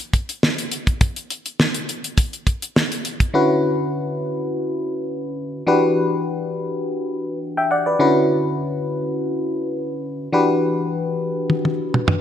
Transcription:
0.00 closed hi-hat soft
0.13 kick medium
0.13 closed hi-hat medium
0.29 closed hi-hat medium
0.43 snare loud
0.58 closed hi-hat medium
0.72 closed hi-hat medium
0.87 kick medium
0.87 closed hi-hat soft
1.01 kick loud
1.01 closed hi-hat medium
1.16 closed hi-hat soft
1.30 closed hi-hat medium
1.46 closed hi-hat medium
1.60 snare loud
1.74 closed hi-hat medium
1.89 closed hi-hat medium
2.04 closed hi-hat medium
2.18 kick loud
2.18 closed hi-hat medium
2.33 closed hi-hat soft
2.47 kick medium
2.47 closed hi-hat medium
2.62 closed hi-hat medium
2.76 snare loud
2.92 closed hi-hat medium
3.05 closed hi-hat medium
3.20 kick medium
3.20 closed hi-hat soft
3.34 5.63 D3 medium
3.34 5.63 C#4 medium
3.34 5.63 E4 medium
3.34 5.63 F#4 medium
3.34 5.64 B4 medium
5.67 7.96 E3 medium
5.67 7.96 D4 medium
5.67 7.96 F#4 medium
5.67 7.96 G4 medium
5.67 7.39 B4 medium
7.57 7.71 E5 medium
7.57 7.70 G5 medium
7.71 7.85 D5 medium
7.71 7.86 F#5 medium
7.86 8.00 B4 medium
7.86 8.14 D5 medium
7.99 10.29 D3 medium
7.99 10.29 C#4 medium
7.99 10.29 E4 medium
7.99 10.29 F#4 medium
7.99 10.29 B4 medium
10.33 12.20 E3 medium
10.33 12.20 D4 medium
10.33 12.20 F#4 medium
10.33 12.20 G4 medium
10.33 12.20 B4 medium
11.50 high tom medium
11.65 high tom medium
11.94 mid tom medium
12.08 mid tom medium

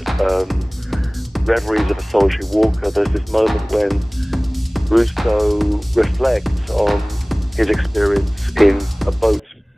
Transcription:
0.08 kick loud
0.08 clap loud
0.08 closed hi-hat loud
0.19 closed hi-hat medium
0.29 0.39 A1 loud
0.29 open hi-hat loud
0.40 0.50 A1 medium
0.40 closed hi-hat medium
0.50 kick loud
0.50 closed hi-hat medium
0.61 closed hi-hat medium
0.71 0.82 A1 loud
0.71 open hi-hat loud
0.82 0.92 A1 medium
0.82 closed hi-hat medium
0.93 kick loud
0.93 closed hi-hat loud
1.04 closed hi-hat medium
1.14 1.24 A1 loud
1.14 open hi-hat medium
1.25 1.35 A1 medium
1.25 closed hi-hat medium
1.35 kick loud
1.35 closed hi-hat loud
1.46 closed hi-hat medium
1.57 1.67 A1 loud
1.57 open hi-hat loud
1.68 1.78 A1 medium
1.68 closed hi-hat medium
1.78 kick loud
1.78 clap loud
1.78 closed hi-hat medium
1.89 closed hi-hat medium
1.99 2.10 A1 loud
1.99 open hi-hat medium
2.10 2.20 A1 medium
2.10 closed hi-hat medium
2.20 kick loud
2.20 closed hi-hat medium
2.31 closed hi-hat medium
2.42 2.52 A1 loud
2.42 open hi-hat loud
2.53 2.63 A1 medium
2.53 closed hi-hat medium
2.63 kick loud
2.63 closed hi-hat medium
2.74 closed hi-hat medium
2.84 2.95 A1 loud
2.84 open hi-hat loud
2.95 3.05 A1 medium
2.95 closed hi-hat medium
3.05 kick loud
3.05 closed hi-hat loud
3.16 closed hi-hat medium
3.27 3.37 A1 loud
3.27 open hi-hat loud
3.38 3.48 A1 medium
3.38 closed hi-hat medium
3.48 kick loud
3.48 clap loud
3.48 closed hi-hat loud
3.59 closed hi-hat medium
3.69 3.80 A1 loud
3.69 open hi-hat loud
3.80 3.90 A1 medium
3.80 closed hi-hat medium
3.90 kick loud
3.90 closed hi-hat medium
3.90 ride medium
4.01 closed hi-hat medium
4.12 4.22 A#1 loud
4.12 open hi-hat loud
4.12 ride medium
4.23 4.33 A#1 medium
4.23 closed hi-hat medium
4.33 kick loud
4.33 closed hi-hat medium
4.33 ride medium
4.44 closed hi-hat medium
4.54 4.65 A#1 loud
4.54 open hi-hat loud
4.54 ride medium
4.65 4.76 A#1 medium
4.65 closed hi-hat medium
4.76 kick loud
4.76 closed hi-hat medium
4.76 ride medium
4.87 closed hi-hat medium
4.97 5.07 A#1 loud
4.97 open hi-hat loud
4.97 ride medium
5.08 5.18 A#1 medium
5.08 closed hi-hat medium
5.18 kick loud
5.18 clap loud
5.18 closed hi-hat medium
5.18 ride medium
5.29 closed hi-hat soft
5.40 5.50 A#1 loud
5.40 open hi-hat medium
5.40 ride medium
5.51 5.61 A#1 medium
5.51 closed hi-hat medium
5.61 kick loud
5.61 closed hi-hat medium
5.61 ride medium
5.72 closed hi-hat medium
5.82 5.93 A#1 medium
5.82 open hi-hat loud
5.82 ride medium
5.93 6.03 A#1 medium
5.93 closed hi-hat medium
6.03 kick loud
6.03 closed hi-hat medium
6.03 ride medium
6.14 closed hi-hat medium
6.25 6.35 A#1 loud
6.25 open hi-hat medium
6.25 ride medium
6.36 6.46 A#1 medium
6.36 closed hi-hat medium
6.46 kick loud
6.46 closed hi-hat medium
6.46 ride medium
6.57 closed hi-hat medium
6.67 6.78 A#1 loud
6.67 open hi-hat loud
6.67 ride medium
6.78 6.88 A#1 medium
6.78 closed hi-hat medium
6.88 kick loud
6.88 clap loud
6.88 closed hi-hat medium
6.88 ride medium
6.99 closed hi-hat medium
7.10 7.20 A#1 medium
7.10 open hi-hat medium
7.10 ride medium
7.21 7.31 A#1 medium
7.21 closed hi-hat soft
7.31 kick loud
7.31 closed hi-hat loud
7.31 ride medium
7.42 closed hi-hat medium
7.52 7.63 A#1 loud
7.52 open hi-hat loud
7.52 ride medium
7.63 7.73 A#1 medium
7.63 closed hi-hat medium
7.74 kick loud
7.74 closed hi-hat loud
7.74 ride medium
7.84 closed hi-hat medium
7.95 8.05 A#1 loud
7.95 open hi-hat medium
7.95 ride medium
8.06 8.16 A#1 medium
8.06 closed hi-hat medium
8.16 kick loud
8.16 closed hi-hat loud
8.16 ride medium
8.27 closed hi-hat medium
8.37 8.48 A#1 loud
8.37 open hi-hat loud
8.37 ride medium
8.48 8.59 A#1 medium
8.48 closed hi-hat medium
8.59 kick loud
8.59 clap loud
8.59 closed hi-hat medium
8.59 ride medium
8.70 closed hi-hat medium
8.80 8.90 A#1 loud
8.80 open hi-hat medium
8.80 ride medium
8.91 9.01 A#1 medium
8.91 closed hi-hat medium
9.01 kick loud
9.01 closed hi-hat loud
9.01 ride medium
9.12 closed hi-hat medium
9.23 9.33 A#1 medium
9.23 open hi-hat loud
9.23 ride medium
9.33 9.39 A#1 medium
9.33 closed hi-hat medium

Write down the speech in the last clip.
um, Reveries of a Solitary Walker, there's this moment when Rousseau reflects on his experience in a boat